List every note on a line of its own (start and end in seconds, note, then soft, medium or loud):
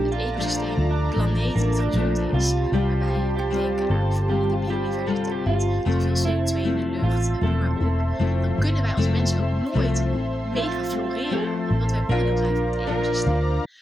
0.00 0.73 A#1 loud
0.00 0.37 F3 soft
0.00 0.37 A3 soft
0.00 2.30 A3 medium
0.00 0.38 D4 medium
0.00 0.11 G4 loud
0.00 2.31 D5 medium
0.00 12.06 A5 medium
0.00 2.31 A#5 loud
0.12 0.86 F4 loud
0.37 0.77 A#2 medium
0.37 0.77 F3 medium
0.37 0.77 A3 medium
0.37 0.76 D4 medium
0.77 1.09 D2 medium
0.77 1.16 F3 soft
0.77 1.16 A3 soft
0.77 1.16 D4 medium
0.91 1.27 D4 medium
1.16 1.48 A1 loud
1.16 1.56 F3 medium
1.16 1.55 A3 medium
1.16 1.54 D4 medium
1.55 1.87 A1 medium
1.55 1.95 F3 soft
1.55 1.95 A3 medium
1.55 1.77 A#3 medium
1.55 1.94 D4 medium
1.79 2.35 D4 medium
1.93 2.25 A#1 medium
1.93 2.34 A#2 medium
1.93 2.34 F3 medium
1.93 2.35 A3 medium
1.93 2.33 D4 medium
2.33 2.64 C2 loud
2.33 2.72 G3 soft
2.33 2.73 C4 soft
2.33 2.73 F4 soft
2.33 2.73 F4 medium
2.33 5.81 G4 medium
2.33 5.81 C5 medium
2.33 12.05 C6 medium
2.72 3.86 C2 loud
2.72 3.12 C3 medium
2.72 3.12 G3 medium
2.72 3.12 C4 loud
2.72 3.10 F4 loud
2.72 3.36 G4 loud
3.11 3.50 G3 soft
3.11 3.51 C4 soft
3.11 3.51 F4 medium
3.37 3.90 G4 medium
3.50 3.90 C3 medium
3.50 3.90 G3 medium
3.50 3.89 C4 medium
3.50 3.87 F4 medium
3.89 5.42 G1 medium
3.89 4.28 G3 soft
3.89 4.29 C4 soft
3.89 4.28 F4 medium
3.89 4.29 A4 medium
4.28 4.68 C3 medium
4.28 4.68 G3 medium
4.28 4.67 C4 medium
4.28 4.66 F4 medium
4.28 4.53 G4 medium
4.53 4.69 F4 medium
4.67 5.06 G3 soft
4.67 5.06 C4 medium
4.67 5.07 F4 medium
4.67 5.07 G4 medium
5.06 5.46 C3 medium
5.06 5.46 G3 medium
5.06 5.46 C4 medium
5.06 5.45 F4 medium
5.06 5.31 A4 medium
5.32 5.46 G4 medium
5.46 5.77 G1 medium
5.46 5.86 G3 soft
5.46 5.85 C4 soft
5.46 5.85 F4 medium
5.46 6.21 F4 medium
5.84 6.99 F1 loud
5.84 6.24 F3 medium
5.84 6.25 A3 medium
5.84 6.24 C4 medium
5.84 13.66 C5 medium
5.84 12.05 E5 medium
6.24 6.63 A3 soft
6.24 6.64 C4 medium
6.24 6.63 E4 medium
6.24 7.05 E4 medium
6.63 7.02 F3 medium
6.63 7.03 A3 medium
6.63 7.02 C4 medium
6.63 7.03 E4 medium
7.02 7.34 A1 medium
7.02 7.41 A3 soft
7.02 7.42 C4 soft
7.02 7.43 F4 medium
7.41 7.73 E1 loud
7.41 7.80 F3 medium
7.41 7.81 A3 medium
7.41 7.81 C4 medium
7.41 7.79 E4 medium
7.41 8.55 A4 medium
7.80 8.12 E1 medium
7.80 8.19 A3 soft
7.80 8.19 C4 medium
7.80 8.19 E4 medium
8.19 8.51 F1 medium
8.19 8.58 F3 medium
8.19 8.59 A3 medium
8.19 8.58 C4 medium
8.19 8.56 E4 medium
8.58 8.90 G1 medium
8.58 8.96 A3 soft
8.58 8.97 C4 medium
8.58 8.97 E4 medium
8.97 9.60 F1 loud
8.97 9.36 F3 loud
8.97 9.37 A3 loud
8.97 9.36 C4 loud
8.97 9.34 E4 loud
9.36 9.74 A3 medium
9.36 9.74 C4 medium
9.36 9.75 E4 medium
9.74 10.14 C2 loud
9.74 10.14 F3 loud
9.74 10.14 A3 loud
9.74 10.13 C4 loud
9.74 10.12 E4 loud
10.13 11.66 A1 medium
10.13 10.52 A3 medium
10.13 10.53 C4 soft
10.13 10.53 E4 medium
10.52 10.92 F3 medium
10.52 10.92 A3 medium
10.52 10.91 C4 medium
10.52 11.29 F4 medium
10.93 11.30 A3 soft
10.93 11.31 C4 soft
11.30 11.70 F3 medium
11.30 11.70 A3 medium
11.30 11.71 C4 medium
11.30 11.69 E4 loud
11.30 12.09 A4 medium
11.70 12.02 A1 medium
11.70 12.11 A3 soft
11.70 12.10 C4 medium
11.70 12.09 E4 soft
12.08 13.22 A#1 loud
12.08 12.48 A#2 medium
12.08 12.49 F3 medium
12.08 12.48 D4 medium
12.08 12.46 F4 loud
12.08 12.86 A#4 loud
12.08 13.66 D5 medium
12.08 13.66 F5 medium
12.08 13.66 A#5 medium
12.48 12.87 D4 medium
12.48 12.87 F4 soft
12.87 13.26 A#2 medium
12.87 13.26 F3 medium
12.87 13.26 D4 loud
12.87 13.24 F4 loud
12.87 13.66 A#4 medium
13.25 13.58 D2 medium
13.25 13.65 D4 medium
13.25 13.65 F4 soft